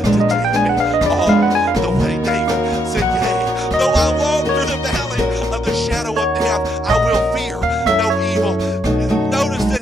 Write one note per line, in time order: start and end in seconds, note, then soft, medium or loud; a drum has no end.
0.04 0.98 A#1 loud
0.04 1.00 A#2 medium
0.04 0.36 G#3 medium
0.04 0.37 B3 medium
0.04 1.98 D4 medium
0.04 0.37 D4 medium
0.04 1.98 G#4 medium
0.04 5.87 A#4 medium
0.04 1.98 B4 medium
0.04 kick medium
0.04 cross-stick medium
0.04 snare soft
0.20 0.30 D#5 medium
0.28 0.42 F5 medium
0.28 snare soft
0.45 0.55 G5 medium
0.53 1.23 G#3 soft
0.53 1.23 B3 medium
0.53 1.23 D4 medium
0.53 0.67 G#5 medium
0.53 snare soft
0.69 0.79 F#5 medium
0.77 0.91 F5 medium
0.77 kick soft
0.77 snare soft
0.93 1.04 D#5 medium
1.01 1.24 F2 loud
1.01 1.98 F3 medium
1.01 2.21 B5 medium
1.01 kick medium
1.01 cross-stick medium
1.01 snare soft
1.06 1.16 D5 medium
1.19 1.29 D#5 medium
1.26 1.72 F2 medium
1.26 1.72 G#3 medium
1.26 1.72 B3 medium
1.26 1.72 D4 medium
1.26 1.40 F5 medium
1.26 snare soft
1.43 1.53 F#5 medium
1.50 snare soft
1.55 1.65 G#5 loud
1.67 1.74 F5 medium
1.75 1.99 A#1 loud
1.75 2.45 C#4 medium
1.75 2.45 F#4 medium
1.75 2.45 A#4 medium
1.75 kick soft
1.75 cross-stick medium
1.75 snare soft
1.99 2.93 D#2 medium
1.99 2.95 D#3 medium
1.99 5.87 D#4 medium
1.99 5.87 F#4 medium
1.99 3.93 C#5 medium
1.99 kick medium
1.99 snare soft
2.23 snare soft
2.28 2.95 F5 medium
2.48 2.98 C#4 medium
2.48 2.98 F#4 medium
2.48 2.98 A#4 medium
2.48 cross-stick medium
2.48 snare soft
2.72 kick soft
2.72 snare soft
2.97 3.20 A#1 loud
2.97 3.93 A#2 medium
2.97 kick medium
2.97 snare soft
3.02 3.69 F#5 medium
3.22 3.68 A#1 medium
3.22 3.92 C#4 medium
3.22 3.92 F#4 medium
3.22 3.92 A#4 medium
3.22 4.86 C#6 soft
3.22 cross-stick medium
3.22 snare soft
3.46 snare soft
3.70 3.94 D#2 loud
3.70 4.42 D#5 medium
3.70 kick soft
3.70 snare soft
3.95 4.89 D#2 loud
3.95 4.91 D#3 medium
3.95 4.41 C#4 medium
3.95 4.41 F#4 medium
3.95 4.41 A#4 medium
3.95 5.89 D#5 medium
3.95 kick medium
3.95 cross-stick medium
3.95 snare soft
4.20 snare soft
4.45 4.93 C#4 medium
4.45 4.94 F#4 medium
4.45 4.94 A#4 medium
4.45 snare soft
4.49 4.62 C#5 medium
4.68 kick soft
4.68 snare soft
4.93 5.16 A#1 loud
4.93 5.89 A#2 medium
4.93 kick medium
4.93 cross-stick medium
4.93 snare soft
5.17 5.63 A#1 medium
5.17 5.63 C#4 medium
5.17 5.63 F#4 medium
5.17 5.63 A#4 medium
5.17 snare soft
5.43 snare soft
5.67 5.89 D#2 loud
5.67 6.36 C#4 medium
5.67 6.36 F#4 medium
5.67 6.36 A#4 medium
5.67 kick soft
5.67 cross-stick medium
5.67 snare soft
5.91 6.85 D#2 medium
5.91 6.87 D#3 medium
5.91 kick medium
5.91 snare soft
6.15 6.92 C#5 medium
6.15 7.80 F#5 soft
6.15 snare soft
6.33 7.94 A#5 soft
6.40 7.10 C#4 medium
6.40 7.10 F#4 soft
6.40 7.10 A#4 medium
6.40 cross-stick medium
6.40 snare soft
6.64 kick soft
6.64 snare soft
6.88 7.12 A#1 loud
6.88 7.84 A#2 soft
6.88 7.35 D#5 loud
6.88 kick medium
6.88 snare soft
7.13 7.59 A#1 medium
7.13 7.83 C#4 medium
7.13 7.83 F#4 medium
7.13 7.83 A#4 medium
7.13 cross-stick medium
7.13 snare soft
7.38 snare soft
7.62 7.86 D#2 medium
7.62 7.88 F5 medium
7.62 kick soft
7.62 snare soft
7.86 8.80 F#2 medium
7.86 8.82 F#3 medium
7.86 8.32 C#4 medium
7.86 8.32 E4 soft
7.86 8.32 A4 medium
7.86 8.12 E5 loud
7.86 kick medium
7.86 cross-stick medium
7.86 snare soft
8.10 9.53 C#5 medium
8.10 snare soft
8.35 8.68 C#4 medium
8.35 8.69 E4 soft
8.35 8.69 A4 medium
8.35 snare soft
8.59 kick soft
8.59 snare soft
8.84 9.07 B1 loud
8.84 9.77 B2 medium
8.84 9.05 A3 soft
8.84 9.06 D#4 medium
8.84 9.06 F#4 medium
8.84 kick medium
8.84 cross-stick medium
8.84 snare soft
9.08 9.54 F#2 medium
9.08 9.54 A3 medium
9.08 9.55 D#4 medium
9.08 9.55 F#4 medium
9.08 9.77 A5 soft
9.08 snare soft
9.33 snare soft
9.57 9.77 B1 medium
9.57 9.77 G#3 medium
9.57 9.77 D#4 medium
9.57 9.77 F#4 medium
9.57 kick soft
9.57 cross-stick medium
9.57 snare soft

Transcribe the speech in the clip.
to take me all the way. David said, Yea, though I walk through the valley of the shadow of death, I will fear no evil. notice that